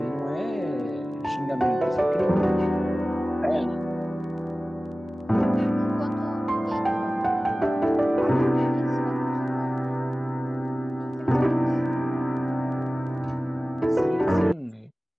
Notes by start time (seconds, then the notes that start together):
Already playing: D3 A3 C4 E4 F#4
1.24 A5
1.61 F#4 C5 F#5
1.81 B4 E5
1.98 A4 D5
2.20 F#4 C5
2.29 E2 G3
2.36 B3 D4
2.43 F#4
5.29 A2 G3
5.34 B3 C4
5.40 D4 E4
6.48 C6
6.71 A5
6.85 G5
7.24 F#5
7.45 G5
7.61 D4 G4 E5
7.82 E4 A4 E5
7.99 D5
8.18 F#4 B4
8.29 C3 B3
8.35 D4 E4
8.42 G4
11.28 C3 B3
11.35 D4 D#4
11.42 E4 G4
13.82 E4 A4
13.97 F#4 B4
14.19 D4 G4
14.27 F#2 A#3
14.34 D4 E4
14.41 A4